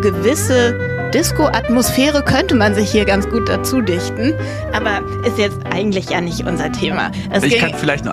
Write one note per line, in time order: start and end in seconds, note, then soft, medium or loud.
0.00 0.17 G1 medium
0.00 0.14 G4 medium
0.13 0.24 G3 medium
0.13 0.24 B3 soft
0.13 0.24 D4 medium
0.13 0.38 G4 medium
0.34 0.60 G1 medium
0.34 0.78 B4 medium
0.55 0.66 G3 medium
0.55 0.67 B3 medium
0.55 0.67 D4 medium
0.78 1.03 F1 loud
0.78 0.88 B4 loud
0.89 1.12 B4 medium
0.98 1.09 G#3 medium
0.98 1.09 C4 medium
0.98 1.09 F4 medium
1.10 1.22 C5 medium
1.20 1.46 C2 loud
1.20 1.32 D5 medium
1.31 1.52 B4 medium
1.41 1.52 G#3 medium
1.41 1.52 C4 medium
1.41 1.52 F4 medium
1.52 1.62 C5 loud
1.63 1.88 F1 medium
1.63 1.70 D5 loud
1.68 1.76 D#5 medium
1.74 1.83 D5 loud
1.83 1.95 G#3 medium
1.83 1.95 C4 medium
1.83 1.94 F4 medium
1.83 2.07 D#5 medium
2.05 2.31 D2 medium
2.05 2.26 D5 medium
2.25 2.37 G#3 medium
2.25 2.37 C4 medium
2.25 2.37 F4 medium
2.25 2.49 C5 medium
2.47 2.73 G1 medium
2.47 2.59 B4 loud
2.59 2.81 B4 medium
2.68 2.79 B3 medium
2.68 2.79 D4 medium
2.68 2.80 G4 medium
2.80 2.93 C5 medium
2.90 3.16 D2 loud
2.90 2.99 D5 medium
3.00 3.22 B4 medium
3.11 3.22 B3 medium
3.11 3.22 D4 medium
3.11 3.22 G4 medium
3.21 3.31 G#4 medium
3.32 3.58 G1 medium
3.32 3.52 G4 loud
3.53 3.64 B3 medium
3.53 3.64 D4 medium
3.53 3.76 G4 medium
3.53 3.64 G4 medium
3.74 4.00 G1 loud
3.74 4.19 B4 medium
3.97 4.07 B3 medium
3.97 4.07 D4 medium
3.97 4.07 G4 medium
4.17 4.42 G#1 medium
4.17 4.27 C5 loud
4.27 4.49 C5 medium
4.39 4.49 C4 medium
4.39 4.49 D#4 soft
4.39 4.49 G#4 medium
4.48 4.60 D5 medium
4.58 4.84 D#2 medium
4.58 4.71 D#5 medium
4.69 4.76 B4 medium
4.69 4.74 C5 medium
4.75 4.82 C5 medium
4.80 4.91 C4 medium
4.80 4.91 D#4 medium
4.80 5.64 G4 medium
4.80 4.91 B4 medium
5.00 5.26 G1 medium
5.23 5.33 B3 soft
5.23 5.33 D4 medium
5.23 5.34 G4 medium
5.44 5.69 F1 medium
5.65 5.75 B3 medium
5.65 5.75 D4 medium
5.65 5.75 G4 medium
5.85 6.10 E1 medium
6.07 6.17 B3 medium
6.07 6.17 E4 medium
6.07 6.17 G4 medium
6.27 6.52 B1 medium
6.27 6.37 A3 medium
6.38 6.57 B3 medium
6.49 6.59 B3 medium
6.49 6.59 E4 soft
6.49 6.59 G4 medium
6.58 6.69 C4 loud
6.67 6.94 E1 medium
6.67 6.79 B3 medium
6.77 7.00 G3 medium
6.90 7.00 B3 medium
6.90 7.00 D4 soft
6.90 7.00 F#4 medium
6.98 7.10 A3 medium
7.08 7.35 F#1 loud
7.08 7.51 G3 medium
7.31 7.41 B3 medium
7.31 7.41 D4 medium
7.31 7.41 F#4 medium
7.52 7.77 E1 medium
7.73 7.83 A3 medium
7.73 7.83 D4 medium
7.73 7.83 F#4 medium
7.93 8.08 A1 medium
7.93 8.05 A3 medium
8.04 8.08 B3 medium